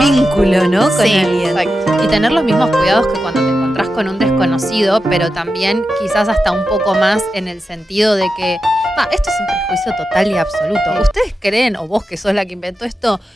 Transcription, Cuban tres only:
Already playing: D#5
0.17 D5
0.60 C5
0.81 D5
1.24 A#4
1.45 D5
1.87 C5
1.93 A#4
1.99 C5
2.09 A#4
2.52 A#4
2.73 C5
3.15 A#4
3.36 A4

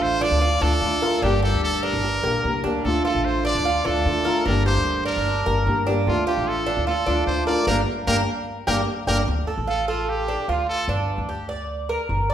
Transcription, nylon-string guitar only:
Already playing: D3 A3 D4 F4
0.41 muted nylon-string guitar stroke
0.62 A3 D4 F4
0.82 D3 A3 D4 F4
1.02 A3 D4 F4
1.22 D3 G3 A#3 D4 G4
2.04 muted nylon-string guitar stroke
2.24 G3 A#3 D4 G4
2.44 G3 A#3 D4 G4
2.64 G3 A#3 D4 G4
2.84 D3 A3 D4 F4
3.65 muted nylon-string guitar stroke
3.85 A3 D4 F4
4.05 D3 A3 D4 F4
4.26 A3 D4 F4
4.46 D3 G3 A#3 D4 G4
5.27 muted nylon-string guitar stroke
5.46 G3 A#3 D4 G4
5.66 G3 A#3 D4 G4
5.87 G3 A#3 D4 G4
6.07 D3 A3 D4 F4
6.88 muted nylon-string guitar stroke
7.07 A3 D4 F4
7.27 D3 A3 D4 F4
7.48 A3 D4 F4
7.68 G3 A#3 D4
8.08 G3 A#3 D4
8.68 G3 A#3 D4
9.08 G3 A#3 D4

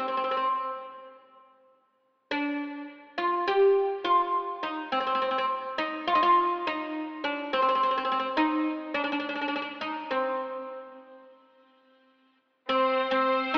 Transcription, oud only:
0.08 C4
0.17 C4
0.24 C4
0.31 C4
0.37 C4
2.31 D4
3.18 F4
3.48 G4
4.04 F4
4.63 D#4
4.92 C4
5.00 C4
5.07 C4
5.15 C4
5.22 C4
5.31 C4
5.38 C4
5.78 D#4
6.08 F4
6.15 D#4
6.23 F4
6.67 D#4
7.24 D4
7.53 C4
7.62 C4
7.69 C4
7.75 C4
7.83 C4
7.91 C4
7.98 C4
8.05 C4
8.12 C4
8.19 C4
8.37 D#4
8.94 D4
9.04 D4
9.12 D4
9.20 D4
9.29 D4
9.35 D4
9.41 D4
9.48 D4
9.56 D4
9.62 D4
9.81 D#4
10.11 C4
12.69 C4
13.11 C4
13.54 D#4

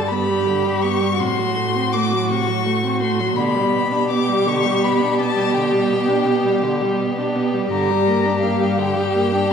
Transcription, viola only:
Already playing: G3
0.11 B3
0.29 G3
0.46 D3
0.65 G3
0.83 B3
1.01 G3
1.19 C3
1.39 F#3
1.57 A3
1.75 C4
1.94 A3
2.13 F#3
2.30 C3
2.48 F#3
2.66 A3
2.84 C4
3.01 A3
3.19 F#3
3.37 D3
3.56 G3
3.73 B3
3.92 D4
4.10 B3
4.29 G3
4.46 D3
4.65 G3
4.84 B3
5.01 D4
5.20 B3
5.36 G3
5.55 D3
5.72 G3
5.91 B3
6.08 D4
6.26 B3
6.44 G3
6.63 D3
6.82 G3
7.00 B3
7.18 D4
7.35 B3
7.54 G3
7.72 D3
7.90 G3
8.07 A#3
8.25 D4
8.43 A#3
8.60 G3
8.78 D3
8.96 G3
9.15 A#3
9.32 D4

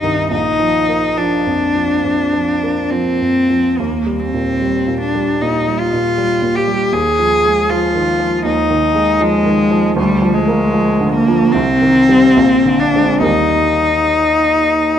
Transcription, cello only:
Already playing: D#4
0.31 D#4
1.18 D4
2.91 C4
3.78 A#3
4.19 C4
5.00 D4
5.41 D#4
5.79 F4
6.55 G4
6.93 G#4
7.70 F4
8.45 D#4
9.21 G#3
9.97 G3
10.34 G#3
11.12 A#3
11.52 C4
12.79 D4
13.23 D#4

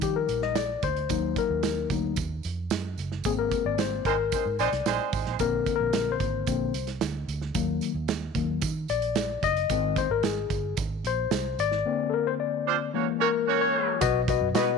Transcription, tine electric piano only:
Already playing: F3 G3 D#4
0.03 G4
0.16 A#4
0.43 D#5
0.56 D5
0.84 C5
1.10 F#3 A#3 D#4
1.38 A#4
1.91 F#3 A#3 D#4
3.25 G#3 A#3 C4 G#4
3.39 A#4
3.66 D5
3.80 C5
4.06 A#4
4.61 D5
5.40 D3 A#3 C4 A#4
5.76 A#4
6.12 C5
6.48 D3 A#3 C4
7.54 D#3 F#3 A#3
8.35 D#3 F#3 A#3
8.90 D5
9.44 D#5
9.70 D#3 G#3 C4
9.98 C5
10.11 A#4
10.25 G#4
11.07 C5
11.60 D5
11.85 D3 A#3 C4
12.10 A4 A#4
12.27 C5
12.40 D5
12.94 E3 G#3 A#3
13.22 A#4
13.61 C#5
14.01 B2 F#4 B4 D#5
14.29 F#4 B4 D#5
14.55 F#4 B4 D#5

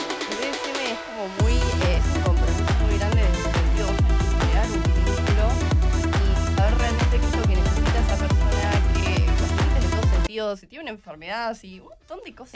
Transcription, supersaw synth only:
0.10 G4 B4
0.21 E4
0.32 G4 B4
0.42 E4
0.53 G4 B4
0.64 E4
0.75 G4 B4
0.86 E4
1.40 G4 B4
1.50 E4
1.61 G4 B4
1.72 E4
1.83 E4 G4
1.94 E4
2.04 E4
2.15 D4 F#4
2.26 E4
2.37 D4 F#4
2.48 E4
2.58 E4
2.69 E4 G4
2.80 E4
2.91 E4
3.01 E4
3.12 A4 C5
3.23 E4
3.34 A4 C5
3.45 E4
3.55 C4 A4
3.66 E4
3.77 E4
3.88 E4 G4
3.99 E4
4.09 E4 G4
4.20 E4
4.31 E4
4.42 C4 A4
4.53 E4
4.63 E4
4.74 E4
4.85 G4 B4
4.96 E4
5.07 G4 B4
5.17 E4
5.28 E4 G4
5.39 E4
5.50 E4
5.60 D4 F#4
5.71 E4
5.82 D4 F#4
5.93 E4
6.04 E4
6.15 E4 G4
6.25 E4
6.36 E4
6.47 E4
6.58 B4 D5
6.68 D4
6.79 B4 D5
6.90 D4
7.01 D4 B4
7.12 D4
7.22 D4
7.33 E4 G4
7.44 D4
7.55 E4 G4
7.66 D4
7.76 D4
7.87 E4 G4
7.98 D4
8.09 D4
8.19 D4
8.30 G4 B4
8.41 E4
8.52 G4 B4
8.63 E4
8.73 E4 G4
8.84 E4
8.95 E4
9.06 D4 F#4
9.17 E4
9.27 D4 F#4
9.38 E4
9.49 E4
9.60 E4 G4
9.70 E4
9.81 E4
9.92 E4
10.03 A4 C5
10.14 E4

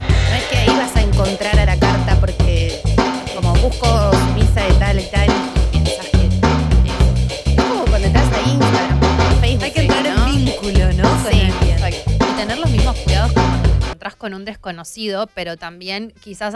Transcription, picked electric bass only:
0.09 F#1
0.54 G#1
0.96 muted picked electric bass stroke
1.11 A#1
1.54 C#2
1.83 A#1
2.11 F#1
2.40 F#1
2.85 G#1
3.26 muted picked electric bass stroke
3.43 A#1
3.84 C#2
4.13 A#1
4.41 F#1
4.70 B1
5.16 C#2
5.57 muted picked electric bass stroke
5.74 D#2
6.14 F#2
6.44 D#2
6.72 B1
7.00 B1
7.46 C#2
7.86 muted picked electric bass stroke
8.05 D#2
8.16 B2
8.45 B2
8.62 G#2
8.90 C#2
9.03 D#2
9.18 F1
9.31 F#1
9.77 G#1
10.17 muted picked electric bass stroke
10.34 A#1
10.75 C#2
11.04 A#1
11.33 F#2
11.62 F#1
12.07 G#1
12.49 muted picked electric bass stroke
12.65 A#1
13.07 C#2
13.36 A#1
13.65 F#1

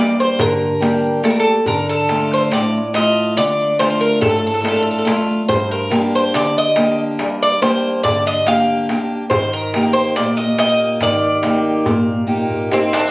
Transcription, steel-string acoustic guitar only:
Already playing: G2 G3 A#3 G4
0.39 D3
0.80 G3 A#3 G4
1.23 A3 A#3 G4
1.66 D3
2.09 A3 D4 F4
2.51 A2
2.94 A3 F4
3.38 D3
3.79 A3 D4 F4
4.21 A2
4.63 A3 D4 F4
5.05 A3 D4 F4
5.49 G2
5.90 A#3 D4 G4
6.34 D3
6.77 A#3 D4 G4
7.21 G2
7.61 A#3 D4 G4
8.04 D3
8.47 A#3 D4 G4
8.89 A#3 D4 G4
9.33 D#3
9.75 A#3 D#4 G4
10.17 A#2
10.59 A#3 D#4 G4
11.02 D#3
11.44 A#3 D#4 G4
11.87 A#2
12.27 A#3 D#4 G4
12.71 A#3 D#4 G4

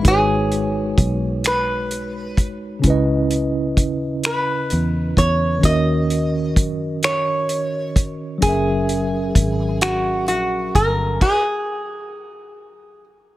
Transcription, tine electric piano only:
0.00 G#3 D#4
0.05 F#4 B4
0.10 C#5
2.79 C#3 C#4
2.85 E4 B4
2.90 D#5
5.58 D#3 C#4
5.64 F#4 A#4
5.69 D#5
8.38 F#3 C#4
8.44 G#4 A#4
8.49 E5

